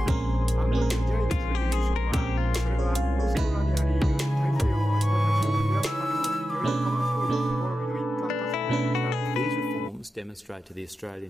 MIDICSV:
0, 0, Header, 1, 7, 480
1, 0, Start_track
1, 0, Tempo, 821918
1, 47, Time_signature, 4, 2, 24, 8
1, 5782, End_track
2, 0, Start_track
2, 0, Title_t, "Flute"
2, 0, Program_c, 0, 73
2, 0, Note_on_c, 0, 84, 99
2, 290, Note_off_c, 0, 84, 0
2, 2459, Note_on_c, 0, 80, 83
2, 2661, Note_on_c, 0, 82, 70
2, 2670, Note_off_c, 0, 80, 0
2, 2698, Note_on_c, 0, 83, 90
2, 2707, Note_off_c, 0, 82, 0
2, 2937, Note_on_c, 0, 85, 108
2, 2945, Note_off_c, 0, 83, 0
2, 3412, Note_off_c, 0, 85, 0
2, 3416, Note_on_c, 0, 88, 109
2, 3795, Note_on_c, 0, 86, 97
2, 3804, Note_off_c, 0, 88, 0
2, 4750, Note_off_c, 0, 86, 0
2, 5782, End_track
3, 0, Start_track
3, 0, Title_t, "Analog synth pad"
3, 0, Program_c, 1, 89
3, 0, Note_on_c, 1, 68, 78
3, 0, Note_on_c, 1, 80, 74
3, 45, Note_on_c, 1, 84, 91
3, 46, Note_on_c, 1, 72, 76
3, 1944, Note_off_c, 1, 68, 0
3, 1944, Note_off_c, 1, 80, 0
3, 1946, Note_off_c, 1, 84, 0
3, 1947, Note_off_c, 1, 72, 0
3, 1966, Note_on_c, 1, 73, 70
3, 1966, Note_on_c, 1, 80, 85
3, 1966, Note_on_c, 1, 83, 72
3, 1967, Note_on_c, 1, 52, 78
3, 3867, Note_off_c, 1, 73, 0
3, 3868, Note_off_c, 1, 52, 0
3, 3886, Note_on_c, 1, 69, 83
3, 3886, Note_on_c, 1, 71, 71
3, 5782, Note_off_c, 1, 69, 0
3, 5782, Note_off_c, 1, 71, 0
3, 5782, Note_off_c, 1, 80, 0
3, 5782, Note_off_c, 1, 83, 0
3, 5782, End_track
4, 0, Start_track
4, 0, Title_t, "Clean electric guitar"
4, 0, Program_c, 2, 27
4, 766, Note_on_c, 2, 65, 72
4, 905, Note_off_c, 2, 65, 0
4, 905, Note_on_c, 2, 67, 76
4, 1006, Note_off_c, 2, 67, 0
4, 1006, Note_on_c, 2, 68, 82
4, 1139, Note_off_c, 2, 68, 0
4, 1145, Note_on_c, 2, 70, 86
4, 1241, Note_off_c, 2, 70, 0
4, 1246, Note_on_c, 2, 67, 82
4, 1378, Note_off_c, 2, 67, 0
4, 1386, Note_on_c, 2, 65, 73
4, 1943, Note_off_c, 2, 65, 0
4, 4847, Note_on_c, 2, 62, 72
4, 4979, Note_off_c, 2, 62, 0
4, 4985, Note_on_c, 2, 64, 88
4, 5214, Note_off_c, 2, 64, 0
4, 5226, Note_on_c, 2, 66, 86
4, 5326, Note_off_c, 2, 66, 0
4, 5326, Note_on_c, 2, 68, 84
4, 5459, Note_off_c, 2, 68, 0
4, 5466, Note_on_c, 2, 71, 73
4, 5782, Note_off_c, 2, 71, 0
4, 5782, End_track
5, 0, Start_track
5, 0, Title_t, "FM electric piano"
5, 0, Program_c, 3, 5
5, 0, Control_c, 3, 64, 127
5, 0, Note_on_c, 3, 44, 71
5, 0, Note_on_c, 3, 59, 68
5, 0, Note_on_c, 3, 71, 64
5, 34, Note_on_c, 3, 46, 91
5, 40, Note_on_c, 3, 56, 86
5, 47, Note_on_c, 3, 60, 87
5, 52, Note_on_c, 3, 61, 87
5, 55, Control_c, 3, 64, 0
5, 58, Note_on_c, 3, 70, 107
5, 60, Note_off_c, 3, 44, 0
5, 60, Note_off_c, 3, 59, 0
5, 60, Note_off_c, 3, 71, 0
5, 148, Control_c, 3, 64, 127
5, 380, Note_off_c, 3, 46, 0
5, 383, Note_off_c, 3, 56, 0
5, 386, Note_off_c, 3, 60, 0
5, 389, Note_off_c, 3, 61, 0
5, 392, Note_off_c, 3, 70, 0
5, 414, Note_on_c, 3, 46, 88
5, 420, Note_on_c, 3, 56, 81
5, 425, Note_on_c, 3, 60, 80
5, 432, Note_on_c, 3, 61, 77
5, 438, Note_on_c, 3, 68, 80
5, 464, Note_off_c, 3, 68, 0
5, 476, Note_on_c, 3, 70, 95
5, 1174, Note_off_c, 3, 46, 0
5, 1177, Note_off_c, 3, 56, 0
5, 1180, Note_off_c, 3, 60, 0
5, 1183, Note_off_c, 3, 61, 0
5, 1205, Note_off_c, 3, 70, 0
5, 1236, Note_on_c, 3, 46, 94
5, 1241, Note_on_c, 3, 56, 77
5, 1248, Note_on_c, 3, 60, 85
5, 1253, Note_on_c, 3, 61, 81
5, 1259, Note_on_c, 3, 70, 101
5, 1493, Note_off_c, 3, 70, 0
5, 1626, Note_on_c, 3, 73, 70
5, 1630, Note_on_c, 3, 68, 57
5, 1722, Note_off_c, 3, 73, 0
5, 1724, Note_off_c, 3, 68, 0
5, 1728, Note_on_c, 3, 77, 74
5, 1731, Note_on_c, 3, 72, 66
5, 1859, Note_off_c, 3, 77, 0
5, 1861, Note_off_c, 3, 72, 0
5, 1866, Note_on_c, 3, 73, 67
5, 1869, Note_on_c, 3, 68, 59
5, 1904, Note_off_c, 3, 46, 0
5, 1907, Note_off_c, 3, 56, 0
5, 1910, Note_off_c, 3, 60, 0
5, 1913, Note_off_c, 3, 61, 0
5, 1955, Note_on_c, 3, 49, 120
5, 1961, Note_on_c, 3, 56, 102
5, 1967, Note_on_c, 3, 63, 101
5, 1972, Note_on_c, 3, 64, 107
5, 1974, Control_c, 3, 64, 0
5, 1978, Note_on_c, 3, 71, 126
5, 2067, Control_c, 3, 64, 127
5, 2094, Note_off_c, 3, 73, 0
5, 2095, Note_off_c, 3, 68, 0
5, 2301, Note_off_c, 3, 49, 0
5, 2304, Note_off_c, 3, 56, 0
5, 2306, Note_off_c, 3, 63, 0
5, 2309, Note_off_c, 3, 64, 0
5, 2312, Note_off_c, 3, 71, 0
5, 2335, Note_on_c, 3, 49, 74
5, 2341, Note_on_c, 3, 56, 72
5, 2347, Note_on_c, 3, 63, 70
5, 2353, Note_on_c, 3, 64, 68
5, 2359, Note_on_c, 3, 71, 87
5, 3094, Note_off_c, 3, 49, 0
5, 3097, Note_off_c, 3, 56, 0
5, 3100, Note_off_c, 3, 63, 0
5, 3103, Note_off_c, 3, 64, 0
5, 3106, Note_off_c, 3, 71, 0
5, 3157, Note_on_c, 3, 49, 74
5, 3163, Note_on_c, 3, 56, 69
5, 3168, Note_on_c, 3, 63, 74
5, 3174, Note_on_c, 3, 64, 71
5, 3181, Note_on_c, 3, 73, 80
5, 3825, Note_off_c, 3, 49, 0
5, 3828, Note_off_c, 3, 56, 0
5, 3830, Note_off_c, 3, 63, 0
5, 3833, Note_off_c, 3, 64, 0
5, 3837, Note_off_c, 3, 73, 0
5, 3875, Note_on_c, 3, 47, 97
5, 3880, Note_on_c, 3, 57, 90
5, 3886, Note_on_c, 3, 61, 94
5, 3892, Note_on_c, 3, 62, 87
5, 3894, Control_c, 3, 64, 0
5, 3898, Note_on_c, 3, 71, 106
5, 4006, Control_c, 3, 64, 127
5, 4221, Note_off_c, 3, 47, 0
5, 4223, Note_off_c, 3, 57, 0
5, 4226, Note_off_c, 3, 61, 0
5, 4229, Note_off_c, 3, 62, 0
5, 4232, Note_off_c, 3, 71, 0
5, 4255, Note_on_c, 3, 47, 77
5, 4260, Note_on_c, 3, 57, 66
5, 4267, Note_on_c, 3, 61, 66
5, 4272, Note_on_c, 3, 62, 69
5, 4278, Note_on_c, 3, 69, 85
5, 5015, Note_off_c, 3, 47, 0
5, 5017, Note_off_c, 3, 57, 0
5, 5020, Note_off_c, 3, 61, 0
5, 5023, Note_off_c, 3, 62, 0
5, 5026, Note_off_c, 3, 69, 0
5, 5075, Note_on_c, 3, 47, 91
5, 5081, Note_on_c, 3, 57, 82
5, 5086, Note_on_c, 3, 61, 86
5, 5092, Note_on_c, 3, 62, 83
5, 5099, Note_on_c, 3, 71, 95
5, 5744, Note_off_c, 3, 47, 0
5, 5746, Note_off_c, 3, 57, 0
5, 5749, Note_off_c, 3, 61, 0
5, 5752, Note_off_c, 3, 62, 0
5, 5755, Note_off_c, 3, 71, 0
5, 5782, End_track
6, 0, Start_track
6, 0, Title_t, "808-style bass"
6, 0, Program_c, 4, 38
6, 47, Note_on_c, 4, 34, 109
6, 744, Note_off_c, 4, 34, 0
6, 766, Note_on_c, 4, 34, 102
6, 1227, Note_off_c, 4, 34, 0
6, 1249, Note_on_c, 4, 34, 109
6, 1731, Note_on_c, 4, 36, 95
6, 1740, Note_off_c, 4, 34, 0
6, 1870, Note_on_c, 4, 34, 93
6, 1879, Note_off_c, 4, 36, 0
6, 1964, Note_off_c, 4, 34, 0
6, 1968, Note_on_c, 4, 37, 111
6, 2331, Note_off_c, 4, 37, 0
6, 2347, Note_on_c, 4, 49, 100
6, 2674, Note_off_c, 4, 49, 0
6, 2686, Note_on_c, 4, 44, 106
6, 3383, Note_off_c, 4, 44, 0
6, 5782, End_track
7, 0, Start_track
7, 0, Title_t, "Drums"
7, 46, Note_on_c, 9, 36, 107
7, 46, Note_on_c, 9, 42, 67
7, 105, Note_off_c, 9, 36, 0
7, 105, Note_off_c, 9, 42, 0
7, 282, Note_on_c, 9, 42, 63
7, 340, Note_off_c, 9, 42, 0
7, 527, Note_on_c, 9, 42, 70
7, 531, Note_on_c, 9, 38, 105
7, 586, Note_off_c, 9, 42, 0
7, 590, Note_off_c, 9, 38, 0
7, 764, Note_on_c, 9, 36, 88
7, 766, Note_on_c, 9, 42, 65
7, 823, Note_off_c, 9, 36, 0
7, 824, Note_off_c, 9, 42, 0
7, 1005, Note_on_c, 9, 42, 60
7, 1063, Note_off_c, 9, 42, 0
7, 1247, Note_on_c, 9, 42, 68
7, 1248, Note_on_c, 9, 36, 87
7, 1305, Note_off_c, 9, 42, 0
7, 1306, Note_off_c, 9, 36, 0
7, 1486, Note_on_c, 9, 42, 67
7, 1492, Note_on_c, 9, 38, 105
7, 1545, Note_off_c, 9, 42, 0
7, 1550, Note_off_c, 9, 38, 0
7, 1725, Note_on_c, 9, 42, 77
7, 1783, Note_off_c, 9, 42, 0
7, 1966, Note_on_c, 9, 36, 116
7, 1966, Note_on_c, 9, 42, 70
7, 2025, Note_off_c, 9, 36, 0
7, 2025, Note_off_c, 9, 42, 0
7, 2202, Note_on_c, 9, 42, 68
7, 2260, Note_off_c, 9, 42, 0
7, 2345, Note_on_c, 9, 36, 88
7, 2404, Note_off_c, 9, 36, 0
7, 2448, Note_on_c, 9, 42, 69
7, 2451, Note_on_c, 9, 38, 106
7, 2506, Note_off_c, 9, 42, 0
7, 2510, Note_off_c, 9, 38, 0
7, 2685, Note_on_c, 9, 36, 87
7, 2686, Note_on_c, 9, 42, 64
7, 2743, Note_off_c, 9, 36, 0
7, 2744, Note_off_c, 9, 42, 0
7, 2926, Note_on_c, 9, 42, 62
7, 2985, Note_off_c, 9, 42, 0
7, 3168, Note_on_c, 9, 42, 72
7, 3227, Note_off_c, 9, 42, 0
7, 3407, Note_on_c, 9, 42, 68
7, 3413, Note_on_c, 9, 38, 111
7, 3465, Note_off_c, 9, 42, 0
7, 3471, Note_off_c, 9, 38, 0
7, 3645, Note_on_c, 9, 42, 75
7, 3704, Note_off_c, 9, 42, 0
7, 5782, End_track
0, 0, End_of_file